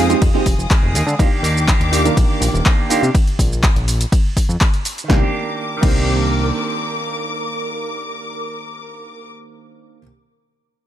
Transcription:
Already playing: F2 G#3 G#4 F5 D#6
0.09 G#3 C4 D#4 F4 G4 G#4, closed hi-hat, shaker
0.22 F2, kick, closed hi-hat, ride, shaker
0.34 G#3 C4 D#4 F4 G4 G#4
0.46 F1, kick, open hi-hat, shaker
0.58 F1, shaker
0.70 D#3 G#3 C4 G#4, kick, clap, closed hi-hat, ride, shaker
0.83 F1
0.94 D#2 D#3 G#3 C4 G#4, open hi-hat, shaker
1.07 D3 G#3 C4 G#4, shaker
1.19 D#2 D#3 A#3 D4 D#4 F4 G4 D6, kick, closed hi-hat, ride, shaker
1.43 D#2 D#3 A#3 D4 G4, open hi-hat, shaker
1.57 shaker
1.68 D#3 A#3 D4 G4, kick, clap, closed hi-hat, ride, shaker
1.80 D#2, closed hi-hat
1.92 D#3 A#3 D4 D#4 F4 G4, open hi-hat, shaker
2.04 D#3 A#3 D4 F4 G4 A#4, closed hi-hat, shaker
2.17 A#1, kick, closed hi-hat, ride, shaker
2.29 A#3 D4 G4
2.41 A#1, open hi-hat, shaker
2.54 D#1, shaker
2.65 D#3 A#3 D4 G4, kick, clap, closed hi-hat, ride, shaker
2.89 D#3 A#3 D4 D#4 F4 G4, open hi-hat, shaker
3.02 C3 A#3 D4 G4, shaker
3.15 kick, closed hi-hat, ride, shaker
3.27 closed hi-hat
3.39 A#1, kick, open hi-hat, shaker
3.52 shaker
3.63 kick, clap, closed hi-hat, ride, shaker
3.76 A#1, closed hi-hat
3.88 open hi-hat, shaker
4.01 closed hi-hat, shaker
4.12 kick, closed hi-hat, ride, shaker
4.37 kick, open hi-hat, shaker
4.49 F2, shaker
4.61 kick, clap, closed hi-hat, ride, shaker
4.74 closed hi-hat
4.85 open hi-hat, shaker
4.98 closed hi-hat, shaker
5.04 D#3
5.08 C2 D#3 A#3 C4 D4 G4 A#4 D6, kick, snare
5.17 D4
5.22 G4
5.77 D#3
5.81 C2 D#3 A#3 C4 D4 G4, kick, crash
5.90 D4
5.95 G4

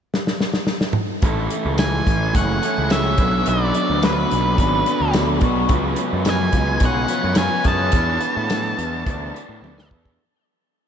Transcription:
0.14 snare
0.27 snare
0.40 snare
0.54 snare
0.67 snare
0.81 snare
0.93 mid tom
1.22 A1 A2 E3 A3 C#4 E4 A4, kick, closed hi-hat
1.50 A3, closed hi-hat
1.65 C#2
1.78 E3 G#5, snare, closed hi-hat, tambourine
2.07 A1 A3, kick, closed hi-hat
2.35 F#1 C#4 F#5, kick, closed hi-hat
2.62 A2 E3 A3 C#4 E4 A4, closed hi-hat
2.78 C#2
2.90 A2 E3 A3 C#4 E4 A4 E5, snare, closed hi-hat, tambourine
3.18 B1 B2 F#3 B3 D4 F#4 B4, kick, closed hi-hat
3.46 B1 F#3 D5, closed hi-hat
3.74 B3, closed hi-hat
3.90 D2
4.03 F#3 B4, snare, closed hi-hat, tambourine
4.31 B1 B3, closed hi-hat
4.58 G#1 B2 F#3 B3 D4 F#4 B4, kick, closed hi-hat
4.86 B2 F#3 B3 D4 F#4 B4, closed hi-hat
5.01 D2
5.13 D4, snare, closed hi-hat, tambourine
5.41 B1 F#4, kick, closed hi-hat
5.69 C#2 C#3 F#3 G#3 C#4 F4 B4, kick, closed hi-hat
5.96 B3, closed hi-hat
6.13 F#2
6.25 F#3, snare, closed hi-hat, tambourine
6.30 G#5
6.53 C#2 B3, kick, closed hi-hat
6.80 B1 C#4, kick, closed hi-hat
6.85 F#5
7.08 C#3 F3 G#3 B3 C#4 F4 B4, closed hi-hat
7.24 F#2
7.35 C#3 C#4 G#5, snare, closed hi-hat, tambourine
7.40 G#3 C#4 F4 B4
7.64 F#2 G#4 A5, kick, closed hi-hat
7.92 E2 E3 B3 D4, kick, closed hi-hat
7.97 G#4 B4
8.21 B3, closed hi-hat
8.37 A2
8.50 E3, snare, closed hi-hat, tambourine
8.79 E2 B3, closed hi-hat
9.06 D2 D4, kick, closed hi-hat
9.34 E3 B3 D4 G#4 B4, closed hi-hat
9.49 A2
9.62 D2 E3 B3 D4 G#4 B4, high tom
9.78 snare
9.91 E2 A4, kick
10.05 kick

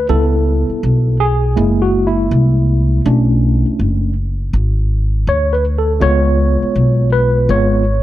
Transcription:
0.09 C#2 G3 B3 E4 A4
0.69 muted upright bass stroke
0.83 B1
1.20 G#4
1.56 F#1 G#3 A#3 E4
1.82 F#4
2.07 E4
2.31 C2
3.05 B1 A3 C#4 D4
3.66 muted upright bass stroke
3.79 F#1
4.53 G#1
5.27 D2 C#5
5.53 B4
5.78 A4
6.00 C#2 G#3 B3 F4 C#5
6.62 muted upright bass stroke
6.76 B1
7.13 B4
7.49 G#1 G#3 B3 F4 C#5

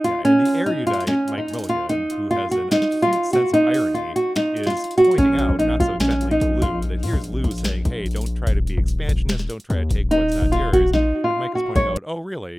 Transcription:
0.04 F4, closed hi-hat
0.25 C#4, closed hi-hat
0.45 open hi-hat
0.66 D#4, closed hi-hat
0.87 F4, closed hi-hat
0.94 closed hi-hat
1.00 closed hi-hat
1.07 C#4, finger snap, snare, closed hi-hat
1.28 closed hi-hat
1.38 D#4
1.48 closed hi-hat
1.54 closed hi-hat
1.59 closed hi-hat
1.64 closed hi-hat
1.69 F4, closed hi-hat
1.89 D#4, closed hi-hat
2.10 closed hi-hat
2.31 F4, closed hi-hat
2.51 F#4, closed hi-hat
2.71 D#4, finger snap, snare, closed hi-hat
2.82 snare
2.92 closed hi-hat
3.02 F4, closed hi-hat
3.13 closed hi-hat
3.33 F#4, closed hi-hat
3.53 D#4, closed hi-hat
3.74 open hi-hat
3.94 F4, closed hi-hat
4.16 F#4, closed hi-hat
4.36 D#4, finger snap, snare, closed hi-hat
4.57 closed hi-hat
4.63 F4, snare, closed hi-hat
4.70 closed hi-hat
4.77 closed hi-hat
4.84 closed hi-hat
4.91 closed hi-hat
4.98 F#4, closed hi-hat
5.04 closed hi-hat
5.11 closed hi-hat
5.18 A#1 C#4, kick, closed hi-hat
5.39 closed hi-hat
5.49 A#1, kick
5.59 D#4, closed hi-hat
5.80 A#1 F4, kick, closed hi-hat
6.00 C#4, finger snap, snare, closed hi-hat
6.11 snare
6.21 closed hi-hat
6.31 D#4, closed hi-hat
6.41 A#1, closed hi-hat
6.62 A#1 F4, kick, closed hi-hat
6.82 closed hi-hat
7.03 A#2, open hi-hat
7.13 A#1, kick
7.24 closed hi-hat
7.44 A#1, kick, closed hi-hat
7.51 closed hi-hat
7.58 closed hi-hat
7.64 finger snap, snare, closed hi-hat
7.85 A#1, kick, closed hi-hat
8.06 closed hi-hat
8.11 closed hi-hat
8.16 closed hi-hat
8.21 closed hi-hat
8.26 closed hi-hat
8.47 D#1, kick, closed hi-hat
8.67 closed hi-hat
8.78 D#1, kick
8.88 closed hi-hat
9.09 D#1, kick, closed hi-hat
9.29 finger snap, snare, closed hi-hat
9.39 snare
9.50 closed hi-hat
9.60 closed hi-hat
9.70 D#2, closed hi-hat
9.91 D#1, kick, closed hi-hat
10.11 D#4, closed hi-hat
10.32 open hi-hat
10.42 D#1, kick
10.52 F4, closed hi-hat
10.73 D#1 F#4, kick, closed hi-hat
10.93 D#4, kick, snare
11.24 F4
11.55 F#4
11.76 A#1 C#5, kick, closed hi-hat

